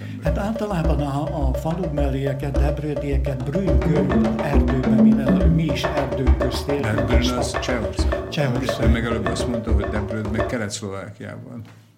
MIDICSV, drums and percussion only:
0, 0, Header, 1, 4, 480
1, 0, Start_track
1, 0, Tempo, 285442
1, 444, Time_signature, 12, 3, 24, 8
1, 17729, End_track
2, 0, Start_track
2, 0, Title_t, "Bombo"
2, 6223, Note_on_c, 9, 43, 73
2, 6391, Note_off_c, 9, 43, 0
2, 6923, Note_on_c, 9, 37, 70
2, 7091, Note_off_c, 9, 37, 0
2, 7667, Note_on_c, 9, 43, 84
2, 7835, Note_off_c, 9, 43, 0
2, 7902, Note_on_c, 9, 37, 59
2, 8070, Note_off_c, 9, 37, 0
2, 8159, Note_on_c, 9, 37, 26
2, 8327, Note_off_c, 9, 37, 0
2, 8888, Note_on_c, 9, 37, 66
2, 9056, Note_off_c, 9, 37, 0
2, 9126, Note_on_c, 9, 43, 82
2, 9294, Note_off_c, 9, 43, 0
2, 9832, Note_on_c, 9, 37, 71
2, 10000, Note_off_c, 9, 37, 0
2, 10535, Note_on_c, 9, 43, 83
2, 10703, Note_off_c, 9, 43, 0
2, 10791, Note_on_c, 9, 37, 61
2, 10960, Note_off_c, 9, 37, 0
2, 11016, Note_on_c, 9, 37, 25
2, 11184, Note_off_c, 9, 37, 0
2, 11738, Note_on_c, 9, 37, 70
2, 11906, Note_off_c, 9, 37, 0
2, 11990, Note_on_c, 9, 43, 86
2, 12158, Note_off_c, 9, 43, 0
2, 12716, Note_on_c, 9, 37, 77
2, 12884, Note_off_c, 9, 37, 0
2, 13428, Note_on_c, 9, 43, 84
2, 13596, Note_off_c, 9, 43, 0
2, 13654, Note_on_c, 9, 37, 66
2, 13823, Note_off_c, 9, 37, 0
2, 13914, Note_on_c, 9, 37, 28
2, 14082, Note_off_c, 9, 37, 0
2, 14610, Note_on_c, 9, 37, 70
2, 14779, Note_off_c, 9, 37, 0
2, 14872, Note_on_c, 9, 37, 27
2, 14872, Note_on_c, 9, 43, 90
2, 15041, Note_off_c, 9, 37, 0
2, 15041, Note_off_c, 9, 43, 0
2, 15579, Note_on_c, 9, 37, 84
2, 15747, Note_off_c, 9, 37, 0
2, 16292, Note_on_c, 9, 37, 27
2, 16292, Note_on_c, 9, 43, 92
2, 16461, Note_off_c, 9, 37, 0
2, 16461, Note_off_c, 9, 43, 0
2, 16543, Note_on_c, 9, 37, 62
2, 16711, Note_off_c, 9, 37, 0
2, 17495, Note_on_c, 9, 37, 72
2, 17663, Note_off_c, 9, 37, 0
2, 17729, End_track
3, 0, Start_track
3, 0, Title_t, "Djembe"
3, 435, Note_on_c, 9, 62, 17
3, 435, Note_on_c, 9, 64, 55
3, 603, Note_off_c, 9, 62, 0
3, 603, Note_off_c, 9, 64, 0
3, 1181, Note_on_c, 9, 62, 21
3, 1181, Note_on_c, 9, 63, 47
3, 1349, Note_off_c, 9, 62, 0
3, 1349, Note_off_c, 9, 63, 0
3, 1422, Note_on_c, 9, 62, 60
3, 1422, Note_on_c, 9, 64, 58
3, 1590, Note_off_c, 9, 62, 0
3, 1590, Note_off_c, 9, 64, 0
3, 1889, Note_on_c, 9, 62, 20
3, 2058, Note_off_c, 9, 62, 0
3, 2142, Note_on_c, 9, 63, 52
3, 2310, Note_off_c, 9, 63, 0
3, 2378, Note_on_c, 9, 62, 22
3, 2378, Note_on_c, 9, 64, 66
3, 2546, Note_off_c, 9, 62, 0
3, 2546, Note_off_c, 9, 64, 0
3, 2868, Note_on_c, 9, 62, 63
3, 3036, Note_off_c, 9, 62, 0
3, 3105, Note_on_c, 9, 63, 53
3, 3273, Note_off_c, 9, 63, 0
3, 3338, Note_on_c, 9, 62, 19
3, 3338, Note_on_c, 9, 64, 61
3, 3507, Note_off_c, 9, 62, 0
3, 3507, Note_off_c, 9, 64, 0
3, 4066, Note_on_c, 9, 62, 21
3, 4066, Note_on_c, 9, 63, 50
3, 4234, Note_off_c, 9, 62, 0
3, 4234, Note_off_c, 9, 63, 0
3, 4304, Note_on_c, 9, 62, 66
3, 4304, Note_on_c, 9, 64, 67
3, 4472, Note_off_c, 9, 62, 0
3, 4472, Note_off_c, 9, 64, 0
3, 4776, Note_on_c, 9, 62, 20
3, 4944, Note_off_c, 9, 62, 0
3, 5005, Note_on_c, 9, 63, 52
3, 5173, Note_off_c, 9, 63, 0
3, 5249, Note_on_c, 9, 62, 22
3, 5249, Note_on_c, 9, 64, 63
3, 5417, Note_off_c, 9, 62, 0
3, 5417, Note_off_c, 9, 64, 0
3, 5721, Note_on_c, 9, 62, 54
3, 5889, Note_off_c, 9, 62, 0
3, 5972, Note_on_c, 9, 63, 46
3, 6141, Note_off_c, 9, 63, 0
3, 6174, Note_on_c, 9, 63, 82
3, 6206, Note_on_c, 9, 64, 72
3, 6342, Note_off_c, 9, 63, 0
3, 6375, Note_off_c, 9, 64, 0
3, 6418, Note_on_c, 9, 62, 69
3, 6586, Note_off_c, 9, 62, 0
3, 6654, Note_on_c, 9, 62, 65
3, 6822, Note_off_c, 9, 62, 0
3, 6891, Note_on_c, 9, 63, 98
3, 6931, Note_off_c, 9, 63, 0
3, 6931, Note_on_c, 9, 63, 60
3, 7099, Note_off_c, 9, 63, 0
3, 7138, Note_on_c, 9, 62, 74
3, 7156, Note_off_c, 9, 62, 0
3, 7156, Note_on_c, 9, 62, 65
3, 7324, Note_off_c, 9, 62, 0
3, 7381, Note_on_c, 9, 62, 72
3, 7549, Note_off_c, 9, 62, 0
3, 7620, Note_on_c, 9, 63, 94
3, 7637, Note_on_c, 9, 64, 72
3, 7788, Note_off_c, 9, 63, 0
3, 7805, Note_off_c, 9, 64, 0
3, 7873, Note_on_c, 9, 62, 69
3, 7901, Note_on_c, 9, 63, 59
3, 8041, Note_off_c, 9, 62, 0
3, 8069, Note_off_c, 9, 63, 0
3, 8131, Note_on_c, 9, 62, 72
3, 8299, Note_off_c, 9, 62, 0
3, 8610, Note_on_c, 9, 62, 67
3, 8778, Note_off_c, 9, 62, 0
3, 8854, Note_on_c, 9, 63, 59
3, 9022, Note_off_c, 9, 63, 0
3, 9090, Note_on_c, 9, 64, 64
3, 9258, Note_off_c, 9, 64, 0
3, 9564, Note_on_c, 9, 63, 80
3, 9571, Note_on_c, 9, 62, 21
3, 9732, Note_off_c, 9, 63, 0
3, 9739, Note_off_c, 9, 62, 0
3, 9808, Note_on_c, 9, 63, 55
3, 9814, Note_on_c, 9, 62, 80
3, 9976, Note_off_c, 9, 63, 0
3, 9982, Note_off_c, 9, 62, 0
3, 10041, Note_on_c, 9, 62, 69
3, 10043, Note_off_c, 9, 62, 0
3, 10043, Note_on_c, 9, 62, 80
3, 10211, Note_off_c, 9, 62, 0
3, 10283, Note_on_c, 9, 63, 73
3, 10451, Note_off_c, 9, 63, 0
3, 10524, Note_on_c, 9, 64, 72
3, 10540, Note_on_c, 9, 62, 70
3, 10692, Note_off_c, 9, 64, 0
3, 10708, Note_off_c, 9, 62, 0
3, 10764, Note_on_c, 9, 63, 73
3, 10784, Note_off_c, 9, 63, 0
3, 10784, Note_on_c, 9, 63, 58
3, 10952, Note_off_c, 9, 63, 0
3, 10995, Note_on_c, 9, 63, 96
3, 11164, Note_off_c, 9, 63, 0
3, 11255, Note_on_c, 9, 62, 72
3, 11423, Note_off_c, 9, 62, 0
3, 11491, Note_on_c, 9, 62, 70
3, 11660, Note_off_c, 9, 62, 0
3, 11713, Note_on_c, 9, 63, 71
3, 11732, Note_off_c, 9, 63, 0
3, 11732, Note_on_c, 9, 63, 58
3, 11900, Note_off_c, 9, 63, 0
3, 11945, Note_on_c, 9, 62, 73
3, 11985, Note_on_c, 9, 64, 67
3, 12113, Note_off_c, 9, 62, 0
3, 12154, Note_off_c, 9, 64, 0
3, 12202, Note_on_c, 9, 63, 72
3, 12370, Note_off_c, 9, 63, 0
3, 12447, Note_on_c, 9, 63, 85
3, 12465, Note_on_c, 9, 62, 23
3, 12615, Note_off_c, 9, 63, 0
3, 12633, Note_off_c, 9, 62, 0
3, 12679, Note_on_c, 9, 62, 76
3, 12710, Note_on_c, 9, 63, 56
3, 12847, Note_off_c, 9, 62, 0
3, 12878, Note_off_c, 9, 63, 0
3, 12923, Note_on_c, 9, 62, 79
3, 12955, Note_off_c, 9, 62, 0
3, 12955, Note_on_c, 9, 62, 72
3, 13123, Note_off_c, 9, 62, 0
3, 13156, Note_on_c, 9, 63, 69
3, 13324, Note_off_c, 9, 63, 0
3, 13430, Note_on_c, 9, 64, 66
3, 13432, Note_on_c, 9, 62, 66
3, 13598, Note_off_c, 9, 64, 0
3, 13600, Note_off_c, 9, 62, 0
3, 13655, Note_on_c, 9, 63, 58
3, 13659, Note_off_c, 9, 63, 0
3, 13659, Note_on_c, 9, 63, 67
3, 13827, Note_off_c, 9, 63, 0
3, 14384, Note_on_c, 9, 62, 65
3, 14552, Note_off_c, 9, 62, 0
3, 14842, Note_on_c, 9, 63, 89
3, 14857, Note_on_c, 9, 64, 58
3, 15010, Note_off_c, 9, 63, 0
3, 15026, Note_off_c, 9, 64, 0
3, 15319, Note_on_c, 9, 63, 68
3, 15488, Note_off_c, 9, 63, 0
3, 15558, Note_on_c, 9, 63, 69
3, 15580, Note_off_c, 9, 63, 0
3, 15580, Note_on_c, 9, 63, 45
3, 15748, Note_off_c, 9, 63, 0
3, 15800, Note_on_c, 9, 63, 93
3, 15806, Note_on_c, 9, 62, 58
3, 15968, Note_off_c, 9, 63, 0
3, 15974, Note_off_c, 9, 62, 0
3, 16276, Note_on_c, 9, 64, 63
3, 16292, Note_on_c, 9, 63, 71
3, 16444, Note_off_c, 9, 64, 0
3, 16461, Note_off_c, 9, 63, 0
3, 16519, Note_on_c, 9, 63, 68
3, 16535, Note_off_c, 9, 63, 0
3, 16535, Note_on_c, 9, 63, 56
3, 16703, Note_off_c, 9, 63, 0
3, 16742, Note_on_c, 9, 63, 95
3, 16910, Note_off_c, 9, 63, 0
3, 17237, Note_on_c, 9, 63, 70
3, 17238, Note_on_c, 9, 62, 58
3, 17405, Note_off_c, 9, 63, 0
3, 17406, Note_off_c, 9, 62, 0
3, 17462, Note_on_c, 9, 63, 73
3, 17471, Note_off_c, 9, 63, 0
3, 17471, Note_on_c, 9, 63, 47
3, 17639, Note_off_c, 9, 63, 0
3, 17729, End_track
4, 0, Start_track
4, 0, Title_t, "Drums"
4, 441, Note_on_c, 9, 56, 46
4, 610, Note_off_c, 9, 56, 0
4, 933, Note_on_c, 9, 56, 39
4, 1101, Note_off_c, 9, 56, 0
4, 1416, Note_on_c, 9, 56, 40
4, 1584, Note_off_c, 9, 56, 0
4, 1665, Note_on_c, 9, 56, 41
4, 1833, Note_off_c, 9, 56, 0
4, 2132, Note_on_c, 9, 56, 43
4, 2300, Note_off_c, 9, 56, 0
4, 2597, Note_on_c, 9, 56, 41
4, 2765, Note_off_c, 9, 56, 0
4, 3083, Note_on_c, 9, 56, 44
4, 3252, Note_off_c, 9, 56, 0
4, 3325, Note_on_c, 9, 56, 48
4, 3494, Note_off_c, 9, 56, 0
4, 3813, Note_on_c, 9, 56, 44
4, 3981, Note_off_c, 9, 56, 0
4, 4280, Note_on_c, 9, 56, 40
4, 4449, Note_off_c, 9, 56, 0
4, 4518, Note_on_c, 9, 56, 40
4, 4687, Note_off_c, 9, 56, 0
4, 4987, Note_on_c, 9, 56, 44
4, 5155, Note_off_c, 9, 56, 0
4, 5489, Note_on_c, 9, 56, 43
4, 5657, Note_off_c, 9, 56, 0
4, 5971, Note_on_c, 9, 56, 42
4, 6139, Note_off_c, 9, 56, 0
4, 6195, Note_on_c, 9, 56, 53
4, 6363, Note_off_c, 9, 56, 0
4, 6676, Note_on_c, 9, 56, 45
4, 6844, Note_off_c, 9, 56, 0
4, 7159, Note_on_c, 9, 56, 46
4, 7327, Note_off_c, 9, 56, 0
4, 7404, Note_on_c, 9, 56, 44
4, 7573, Note_off_c, 9, 56, 0
4, 8382, Note_on_c, 9, 56, 48
4, 8550, Note_off_c, 9, 56, 0
4, 8855, Note_on_c, 9, 56, 56
4, 9023, Note_off_c, 9, 56, 0
4, 9088, Note_on_c, 9, 56, 57
4, 9257, Note_off_c, 9, 56, 0
4, 9584, Note_on_c, 9, 56, 51
4, 9752, Note_off_c, 9, 56, 0
4, 10056, Note_on_c, 9, 56, 50
4, 10224, Note_off_c, 9, 56, 0
4, 10295, Note_on_c, 9, 56, 52
4, 10464, Note_off_c, 9, 56, 0
4, 10775, Note_on_c, 9, 56, 51
4, 10943, Note_off_c, 9, 56, 0
4, 11252, Note_on_c, 9, 56, 44
4, 11420, Note_off_c, 9, 56, 0
4, 11746, Note_on_c, 9, 56, 49
4, 11914, Note_off_c, 9, 56, 0
4, 11991, Note_on_c, 9, 56, 56
4, 12160, Note_off_c, 9, 56, 0
4, 12460, Note_on_c, 9, 56, 46
4, 12628, Note_off_c, 9, 56, 0
4, 12928, Note_on_c, 9, 56, 45
4, 13096, Note_off_c, 9, 56, 0
4, 13189, Note_on_c, 9, 56, 45
4, 13357, Note_off_c, 9, 56, 0
4, 13659, Note_on_c, 9, 56, 44
4, 13827, Note_off_c, 9, 56, 0
4, 14132, Note_on_c, 9, 56, 43
4, 14300, Note_off_c, 9, 56, 0
4, 14610, Note_on_c, 9, 56, 47
4, 14779, Note_off_c, 9, 56, 0
4, 14842, Note_on_c, 9, 56, 56
4, 15010, Note_off_c, 9, 56, 0
4, 15330, Note_on_c, 9, 56, 43
4, 15499, Note_off_c, 9, 56, 0
4, 15814, Note_on_c, 9, 56, 41
4, 15982, Note_off_c, 9, 56, 0
4, 16040, Note_on_c, 9, 56, 43
4, 16208, Note_off_c, 9, 56, 0
4, 16520, Note_on_c, 9, 56, 42
4, 16688, Note_off_c, 9, 56, 0
4, 16993, Note_on_c, 9, 56, 47
4, 17162, Note_off_c, 9, 56, 0
4, 17476, Note_on_c, 9, 56, 48
4, 17644, Note_off_c, 9, 56, 0
4, 17729, End_track
0, 0, End_of_file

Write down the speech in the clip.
embereket? Hát általában a, a falubelieket, debrődieket Brünn körül az erdőben, mivel mi is erdők közt De éltünk. Brünn és az Csehország. Csehország? Ő meg előbb azt mondta, hogy Debrőd meg Kelet-Szlovákiában.